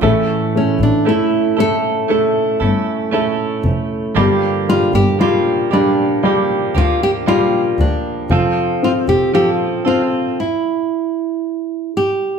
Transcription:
<<
  \new Staff \with { instrumentName = "Nylon-string guitar" } { \time 4/4 \key f \major \tempo 4 = 58 r8 cis'16 d'16 e'8 a'4 r4. | r8 f'16 g'16 f'8 d'8 r8 f'16 g'16 f'8 d'8 | r8 f'16 g'16 g'8 f'8 e'4. g'8 | }
  \new Staff \with { instrumentName = "Clean electric guitar" } { \time 4/4 \key f \major <a, e a cis' e' a'>4 <a cis' e' a'>8 <a cis' e' a'>8 <a cis' e' a'>8 <a cis' e' a'>8 <a cis' e' a'>4 | <g, d f bes d' g'>4 <f bes d' g'>8 <f bes d' g'>8 <f bes d' g'>8 <f bes d' g'>8 <f bes d' g'>4 | <f c' f' a'>4 <f c' f' a'>8 <c' f' a'>8 r2 | }
  \new Staff \with { instrumentName = "Upright piano" } { \clef bass \time 4/4 \key f \major a8 a8 a8 a8 a4 a4 | g8 g8 g8 g8 g4 g4 | f8 c'8 f8 c'8 r2 | }
  \new Staff \with { instrumentName = "Double bass" } { \clef bass \time 4/4 \key f \major a,,8. a,,4. r16 g,,4 f,,8 | g,,8. g,,4.~ g,,16 d,4 d,8 | f,,8. f,,4~ f,,16 r2 | }
>>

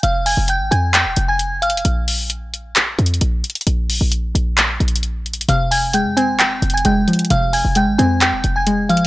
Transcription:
<<
  \new Staff \with { instrumentName = "Synth bell" } { \time 4/4 \key f \minor \tempo 4 = 132 <f'' f'''>8 <aes'' aes'''>8 <g'' g'''>8 <aes'' aes'''>8 <g'' g'''>8. <aes'' aes'''>8. <f'' f'''>8 | r1 | r1 | <f'' f'''>8 <aes'' aes'''>8 <g'' g'''>8 <aes'' aes'''>8 <g'' g'''>8. <aes'' aes'''>16 <g'' g'''>8 r8 |
<f'' f'''>8 <aes'' aes'''>8 <g'' g'''>8 <aes'' aes'''>8 <g'' g'''>8. <aes'' aes'''>8. <f'' f'''>8 | }
  \new Staff \with { instrumentName = "Synth pluck" } { \clef bass \time 4/4 \key f \minor r1 | r1 | r1 | c4 aes8 c'4. aes8 f8 |
c4 aes8 c'4. aes8 f8 | }
  \new Staff \with { instrumentName = "808-style bass" } { \clef bass \time 4/4 \key f \minor f,,8. f,,8 aes,,16 f,8. e,,16 f,,4 g,,16 f,,16 | bes,,2~ bes,,8 f,8 bes,,8 r8 | bes,,8. bes,,8. bes,,4 bes,,4. | f,,4~ f,,16 f,8~ f,32 f,,8~ f,,32 f,,8 f,,8 r8 |
f,,8. f,,8 aes,,16 f,8. e,,16 f,,4 g,,16 f,,16 | }
  \new DrumStaff \with { instrumentName = "Drums" } \drummode { \time 4/4 hh8 hho8 hh8 hh8 <hc hh>8 hh8 \tuplet 3/2 { hh16 r16 r16 hh16 hh16 hh16 } | hh8 hho8 hh8 hh8 \tuplet 3/2 { <hc hh>16 r16 r16 hh16 hh16 hh16 } hh8 hh32 hh32 hh32 hh32 | hh8 hho8 hh8 hh8 \tuplet 3/2 { <hc hh>16 r16 r16 hh16 hh16 hh16 hh16 r16 r16 hh16 hh16 hh16 } | hh8 hho8 hh8 hh8 \tuplet 3/2 { <hc hh>16 r16 r16 hh16 hh16 hh16 } hh8 hh32 hh32 hh32 hh32 |
hh8 hho8 hh8 hh8 <hc hh>8 hh8 \tuplet 3/2 { hh16 r16 r16 hh16 hh16 r16 } | }
>>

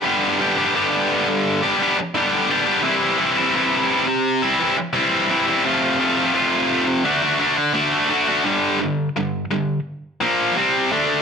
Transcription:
\new Staff \with { instrumentName = "Distorted electric guitar" } { \time 4/4 \key g \mixolydian \tempo 4 = 86 <g, d g b d' g'>8 <g b d' g'>16 <g b d' g'>16 <g, d g b d' g'>4~ <g, d g b d' g'>16 <g b d' g'>16 <g b d' g'>8 <g, d g b d' g'>8 <g b d' g'>16 <g b d' g'>16 | <c e g c' e'>8 <e g c' e'>16 <g c' e'>16 <c e g c' e'>4~ <c e g c' e'>16 <g c' e'>16 <e g c' e'>8 <c e g c' e'>8 <e g c' e'>16 <g c' e'>16 | <f, c f a c' f'>8 <f a c' f'>16 <f a c' f'>16 <f, c f a c' f'>4 <d a d' fis'>16 <a d' fis'>16 <d a d' fis'>8 <d a d' fis'>8 <d a d' fis'>16 <a d' fis'>16 | \key c \lydian <g, d g>8 <g, d>8 <g, d>8 <g, d>8 r8 <bes, f bes>8 <c g c'>8 <d a d'>8 | }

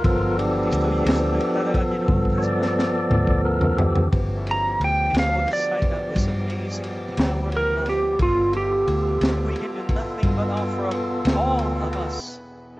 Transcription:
<<
  \new Staff \with { instrumentName = "Electric slide guitar" } { \time 12/8 \key g \mixolydian \tempo 4. = 59 r1. | r8 bes''8 g''8 f''8 d''2. bes'8 g'8 | f'8 g'2 r2. r8 | }
  \new Staff \with { instrumentName = "Tonewheel organ" } { \time 12/8 \key g \mixolydian <f' bes'>8 <d' g'>2 r4 <cis'' d''>4. bes'8 g'8 | <f b g'>1. | <b f' a'>1. | }
  \new Staff \with { instrumentName = "Tonewheel organ" } { \time 12/8 \key g \mixolydian <f b a'>1. | r1. | r1. | }
  \new Staff \with { instrumentName = "Fingered electric bass" } { \clef bass \time 12/8 \key g \mixolydian g,,4 d,8 d,8 r4 g,4. d,4. | g,,4 d,8 d,8 r4 g,4. d,4. | g,,4 d,8 d,8 r4 g,4. d,4. | }
  \new DrumStaff \with { instrumentName = "Drums" } \drummode { \time 12/8 <bd cymr>8 cymr8 cymr8 <cymr sn>8 cymr8 <bd cymr>8 <bd tommh>16 bd8 sn16 sn8 toml16 bd8 tomfh16 tomfh16 tomfh16 | <bd cymr>8 cymr8 cymr8 <cymr sn>8 cymr8 <bd cymr>8 <bd cymr>8 cymr8 cymr8 <cymr sn>8 cymr8 <cymr sn>8 | <bd cymr>8 cymr8 cymr8 <cymr sn>8 cymr8 <bd cymr>8 <bd cymr>8 cymr8 cymr8 <cymr sn>8 cymr8 cymr8 | }
>>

